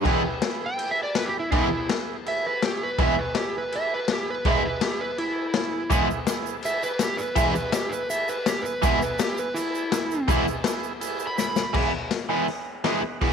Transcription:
0.03 E3 G#3 B3 E4 G#4, kick, crash
0.09 B4
0.42 E4 G#4 B4, snare, crash
0.66 G5
0.76 E4 G#4 B4, crash
0.91 E5
1.03 D5
1.15 E4 G#4 B4, snare, crash
1.26 G4
1.40 E4
1.51 E3 G#3 B3 E4 G#4 B4, kick, crash
1.88 E4 G#4 B4, snare, crash
2.26 E4 G#4 B4 E5, crash
2.46 B4
2.62 E4 G4 G#4 C#5, snare, crash
2.83 B4
2.99 E3 G#3 B3 E4 G#4 C#5, kick, crash
3.03 E5
3.19 B4
3.35 E4 G4 G#4 B4, snare, crash
3.58 B4
3.72 E4 G#4 B4, crash
3.76 E5
3.94 B4
4.08 E4 G#4, snare, crash
4.12 G4 B4
4.30 B4
4.45 E3 G#3 B3 E4 B4, kick, crash
4.49 E4 G#4 E5
4.65 B4
4.81 E4 G4 G#4 B4, snare, crash
5.00 B4
5.18 E4 G#4 B4, crash
5.54 E4 G#4 B4, snare, crash
5.90 E3 G#3 B3 E4 G#4 B4, kick, crash, shaker
6.11 shaker
6.27 E4 G#4 B4, snare, crash, shaker
6.46 shaker
6.63 E4 G#4 B4 E5, crash, shaker
6.83 B4, shaker
6.99 E4 G#4 B4, snare, crash, shaker
7.04 G4
7.17 B4, shaker
7.36 E3 G#3 B3 E4 G#4 B4 E5, kick, crash, shaker
7.54 B4, shaker
7.72 E4 G4 G#4 B4, snare, crash, shaker
7.89 B4, shaker
8.10 E4 G#4 B4 E5, crash, shaker
8.28 B4, shaker
8.46 E4 G4 G#4 B4, snare, crash, shaker
8.62 B4, shaker
8.82 E3 G#3 B3 E4 G#4 B4 E5, kick, crash, shaker
9.02 B4, shaker
9.19 E4 G4 B4, snare, crash, shaker
9.23 G#4
9.37 B4, shaker
9.54 E4 G#4 B4, crash, shaker
9.75 shaker
9.90 E4 G#4 B4, snare, crash, shaker
10.11 shaker
10.27 E3 G#3 B3 E4 G#4 B4, kick, crash, shaker
10.48 shaker
10.64 E4 G#4 B4, snare, crash, shaker
10.84 shaker
11.00 E4 G#4 B4, crash, shaker
11.20 shaker
11.27 B5
11.35 E4 G#4 B4, snare, shaker
11.40 B5
11.56 snare, shaker
11.74 E3 G#3 B3 E4, kick, crash
12.11 snare, open hi-hat
12.29 E3 G#3 B3 E4
12.48 open hi-hat
12.84 E3 G#3 B3 E4, snare, open hi-hat
13.21 E3 G#3 B3 E4, kick, open hi-hat

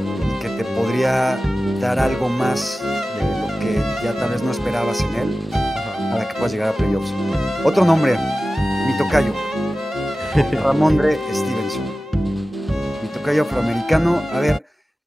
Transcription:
Already playing: G2
0.04 G3 E4 G#4 C5, snare
0.14 A#4, snare
0.19 C2 C#5, kick
0.23 G4 C5
0.33 snare
0.45 G3 E4 C5 E5, snare
0.61 G2 G4 C#5, snare
0.73 snare
0.83 G3 E4 G#4 C5, snare
1.01 C2 G4 A#4, snare
1.15 snare
1.26 G3 E4, snare
1.36 snare
1.44 G2, kick
1.55 snare
1.64 G3 E4, snare
1.73 snare
1.83 snare
1.90 snare
1.99 C#2 G#3 F4 G#4 C#5, kick
2.05 A#4 C5 E5
2.09 C#5, snare
2.21 G#4 C5, snare
2.37 G#1 G#3 F4 G#4 C#5, snare
2.52 snare
2.60 C5 E5, snare
2.79 C#2 G#3 F4 C#5 F5, snare
2.92 snare
3.02 C5 E5, snare
3.14 snare
3.20 G#1 G#3 F4 C#5 G5, kick
3.33 snare
3.43 snare
3.48 C#5 F5, snare
3.57 G#3 F4 C5 E5, snare
3.69 snare
3.74 C#2 C#5 E5, kick
3.89 snare
3.97 G#3 F4 C#5 F5, snare
4.09 snare
4.15 G#1 C#5 E5, snare
4.30 snare
4.38 G#3 F4 A#4 C#5, snare
4.51 snare
4.56 C#2 G#4 C5, kick, snare
4.70 snare
4.81 G#3 F4, snare
4.90 snare
5.00 G#1, kick
5.10 snare
5.20 G#3 F4, snare
5.30 snare
5.39 snare
5.48 snare
5.52 C2 G3 E4 E5 G5, kick
5.76 C#5 F5, snare
5.94 G2 G3 E4 E5 G5
5.98 snare
6.09 snare
6.16 C#5 F5
6.20 snare
6.35 C2 G3 E4 C5 E5
6.39 snare
6.51 snare
6.60 A#4 C#5, snare
6.72 snare
6.76 G2 G3 E4 G4 C5, kick
6.96 G4 C5
7.00 snare
7.09 snare
7.17 G3 E4, snare
7.27 snare
7.33 C2 C5 E5, kick
7.46 snare
7.55 G3 E4 C#5 F5, snare
7.73 G2 E5 G5, snare
7.86 snare
7.97 G3 E4 C5 E5, snare
8.14 C2 E5 G5, snare
8.28 snare
8.37 G3 E4 F5 G#5, snare
8.49 snare
8.55 G2 G5 A#5, kick
8.69 snare
8.78 G3 E4, snare
8.87 snare
8.95 snare
9.04 snare
9.11 C#2 G#3 F4 G#4 C#5, kick
9.25 snare
9.34 G#4 C5, snare
9.49 G#1 G#4 C#5
9.54 G#3 F4, snare
9.66 snare
9.75 C5 E5, snare
9.92 C#2 G#3 F4 C#5 F5, snare
10.06 snare
10.15 C5 E5, snare
10.27 snare
10.32 G#1 G#3 F4 C#5 G5, kick
10.45 snare
10.52 C#5 F5
10.56 snare
10.65 snare
10.72 G#3 F4 A#4 C#5, snare
10.89 C2 G3 E4 G4 C5, kick
11.01 snare
11.13 snare
11.21 snare
11.31 G2 G3 E4, snare
11.42 snare
11.54 snare
11.63 snare
11.72 C2 G3 E4, snare
11.84 snare
12.13 G2 G3 E4, kick
12.24 snare
12.35 snare
12.52 G3 E4, snare
12.60 snare
12.69 C#2 G#3 C#5, kick
12.81 snare
12.92 snare
13.03 snare
13.08 G#1 G#3 C#5, snare
13.22 snare
13.33 snare
13.42 snare
13.49 C#2 C#4 F5, kick, snare
13.63 snare
13.74 E4 G5, snare
13.92 G#1 C#4 F5, kick
14.14 snare
14.29 G#3 C4 F4 E5, snare
14.45 C#2 C#4 F5, kick

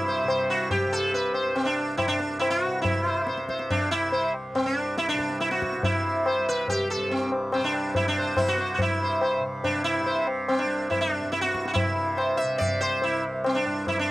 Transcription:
Already playing: C2 G2 C3 E4
0.08 C5
0.24 C3
0.28 C5, tabla na
0.50 F#4
0.71 G4, tabla tin, tabla ge
0.85 C3
0.93 A4
1.14 B4, tabla tin
1.34 C5, tabla na
1.47 C2
1.56 C4, tabla na
1.65 D4
1.97 E4, tabla na, tabla ge
2.08 G2 D4
2.20 tabla te
2.39 E4, tabla na
2.50 F#4
2.67 C3
2.82 E4, tabla tin, tabla ge
3.06 C5
3.27 C3 C5, tabla te
3.38 tabla te
3.49 C5, tabla ke
3.59 tabla te
3.70 D4, tabla tin, tabla ge
3.90 C2 E4
4.12 C5, tabla tin
4.34 tabla na
4.53 G2 C4, tabla na
4.66 D4
4.98 E4, tabla te
5.09 D4, tabla te
5.14 C3
5.19 tabla ke
5.30 tabla te
5.40 E4, tabla te
5.51 F#4, tabla te
5.62 tabla ke
5.73 C3, tabla te
5.83 E4, tabla tin, tabla ge
6.26 C5, tabla na
6.36 C2
6.49 B4
6.68 G4, tabla tin, tabla ge
6.90 A4
6.96 G2
7.10 C4, tabla tin
7.32 tabla na
7.52 C4 C5, tabla na
7.60 C3
7.64 D4
7.74 tabla na
7.95 E4, tabla tin, tabla ge
8.08 D4
8.18 C3 C5
8.37 E4 C5, tabla na, tabla ge
8.48 F#4
8.58 C5, tabla te
8.74 F#4
8.79 G2 E4, tabla tin, tabla ge
9.03 C5
9.21 C5, tabla na
9.40 C3
9.64 D4, tabla tin, tabla ge
9.84 E4
10.01 C3
10.06 C5, tabla tin
10.27 tabla na
10.48 C4, tabla na
10.58 D4
10.64 C2
10.90 E4, tabla tin, tabla ge
11.01 D4
11.22 G2
11.32 E4, tabla te
11.41 F#4, tabla te
11.55 tabla ke
11.65 F#4, tabla te
11.74 E4, tabla tin, tabla ge
11.83 C3
12.17 C5, tabla na
12.37 E5
12.44 C3
12.58 D5, tabla tin, tabla ge
12.81 C5, tabla na
13.02 C2 E4, tabla tin
13.44 C4, tabla na
13.55 D4
13.65 G2, tabla na
13.87 E4, tabla tin, tabla ge
13.99 D4

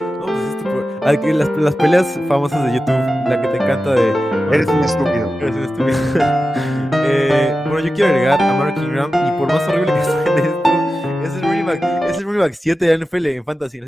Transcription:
Already playing: F3 C4 A4
0.27 A3 G4
0.65 G3 C5
1.02 A3 D5
1.23 C5
1.41 G3 A#4
1.79 F3 C4 G5
2.16 E3
2.51 D3 F5
2.87 C3 E5
3.08 F5
3.25 A#2 E5
3.44 C5
3.59 G2 D5
3.96 A2 C4 C5
4.15 A4
4.31 G2 A#4
4.68 E2 A4
4.88 C5
5.05 F2 D5
5.42 A2
5.80 C3 C5
6.19 D3 D4 F5
6.56 C3
6.92 D#3 D#5
7.30 D3 D4 D5
7.65 D#3
8.01 F#3 C5
8.32 A5
8.40 G3 D4 G5
8.76 D#3
9.13 F3 F5
9.48 D#3 D#4 D#5
9.69 D5
9.87 D3 C5
10.07 A#4
10.26 F3 C5
10.64 E3 C#4 A5
11.04 C#3
11.42 E3 G5
11.82 F3 C4 F5
12.02 D5

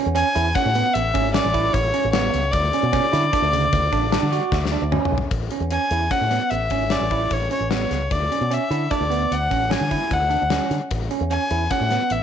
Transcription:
0.06 E2
0.15 C#4 G#5, closed hi-hat
0.35 E2 E4, closed hi-hat
0.55 C#4 F#5, kick, closed hi-hat
0.65 A2
0.75 B3, closed hi-hat
0.94 A1 E5, closed hi-hat
1.14 G#1 C#4, kick, closed hi-hat
1.34 C#4 D5, snare, closed hi-hat
1.44 A1
1.54 E4, kick, closed hi-hat
1.73 A1 C#5, kick, closed hi-hat
1.94 C#4, closed hi-hat
2.04 A1
2.12 B3 C#5, snare, closed hi-hat
2.34 C#2, closed hi-hat
2.52 D2 D5, kick, closed hi-hat
2.73 C#4, closed hi-hat
2.83 B2
2.93 C#4, kick, snare, closed hi-hat
3.13 D3 E4, snare, closed hi-hat
3.33 D4, kick, closed hi-hat
3.42 D2
3.53 C#3, closed hi-hat
3.73 D2, kick, closed hi-hat
3.93 A1 D4, kick, closed hi-hat
4.12 D4, snare, closed hi-hat
4.22 D3
4.32 F#4, closed hi-hat
4.52 D2, kick, snare
4.66 snare
4.72 D4
4.82 D2
4.92 C#4, mid tom
5.05 mid tom
5.12 B1
5.18 floor tom
5.31 A1, kick, closed hi-hat
5.51 C#4, closed hi-hat
5.60 E2
5.71 C#4 G#5, closed hi-hat
5.91 E2 E4, closed hi-hat
6.11 C#4 F#5, kick, closed hi-hat
6.21 A2
6.31 B3, snare, closed hi-hat
6.50 A1 E5, closed hi-hat
6.70 G#1 C#4, kick, closed hi-hat
6.90 C#4 D5, snare, closed hi-hat
7.01 A1
7.11 E4, kick, closed hi-hat
7.31 A1 C#5, kick, closed hi-hat
7.51 C#4 C#5, closed hi-hat
7.60 A1
7.71 B3 C#5, snare, closed hi-hat
7.91 C#2, snare, closed hi-hat
8.11 D2 D5, kick, closed hi-hat
8.32 C#4, closed hi-hat
8.41 B2
8.51 C#4 E5, closed hi-hat
8.70 D3 E4, closed hi-hat
8.91 D4 D5, kick, closed hi-hat
9.01 D2
9.10 B3, closed hi-hat
9.31 D2 F#5, closed hi-hat
9.51 A1 C#4, kick, closed hi-hat
9.70 C#4 G#5, snare, closed hi-hat
9.81 D3
9.91 E4, kick, closed hi-hat
10.11 D2 F#5, kick, closed hi-hat
10.30 D4, closed hi-hat
10.42 D2
10.50 C#4, snare, closed hi-hat
10.71 D3, closed hi-hat
10.91 A1, kick, closed hi-hat
11.11 C#4, closed hi-hat
11.21 E2
11.31 C#4 G#5, closed hi-hat
11.51 E2 E4, closed hi-hat
11.71 C#4 F#5, kick, closed hi-hat
11.80 A2
11.90 B3, snare, closed hi-hat
12.10 A1 E5, closed hi-hat

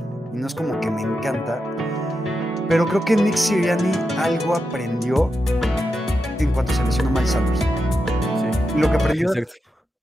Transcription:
Already playing: B2 D3 E3 F#3 A3 G#4
0.12 closed hi-hat
0.26 D3, closed hi-hat
0.53 B3 E4, closed hi-hat
0.60 F#4
0.72 E3 A3 D4 F#4, closed hi-hat
0.87 E4, closed hi-hat
1.03 F#3
1.18 F#4
1.34 C#4, closed hi-hat
1.49 closed hi-hat
1.65 closed hi-hat
1.78 D3 E3 A3 F#4
1.95 closed hi-hat
2.10 closed hi-hat
2.26 F#3
2.38 E3 A3 D4
2.42 F#4
2.57 closed hi-hat
2.71 E3 E4, closed hi-hat
2.87 F#3 A3
3.02 closed hi-hat
3.15 E3 A3 D4 F#4 B4, closed hi-hat
3.27 B3
3.32 A3, closed hi-hat
3.63 D4, closed hi-hat
3.79 E4, closed hi-hat
3.91 D3 E3 A3 E4, closed hi-hat
3.95 G#4
4.09 C#4, closed hi-hat
4.24 B3
4.40 B4, closed hi-hat
4.55 closed hi-hat
5.02 closed hi-hat
5.16 B1 B2, kick, cabasa
5.33 cabasa
5.46 B3, cabasa
5.62 B1 E3 A3 D4 F#4, cross-stick, cabasa
5.77 F#3 E4, cabasa
5.93 F#3, cabasa
6.08 B1 F#4, kick, cabasa
6.24 C#4, cabasa
6.38 B1, cabasa
6.55 cabasa
6.68 B1 D3 E3 A3 F#4, cabasa
6.86 cabasa
7.00 cross-stick, cabasa
7.16 B1 F#3, cabasa
7.28 E3 A3 D4, cabasa
7.32 F#4
7.47 cabasa
7.61 B1 E4, kick, cabasa
7.77 F#3, cabasa
7.92 kick, cabasa
8.05 B1 E3 A3 D4 F#4 B4, cross-stick, cabasa
8.22 A3, cabasa
8.39 cabasa
8.52 B1 D4, kick, cabasa
8.69 E4, cabasa
8.81 B1 D3 E3 A3 E4 G#4, cabasa
9.00 C#4, cabasa

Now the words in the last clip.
Y no es como que me encanta. Pero creo que Nick Sirianni algo aprendió en cuanto se lesionó Miles Sanders. Sí. Y lo que aprendió es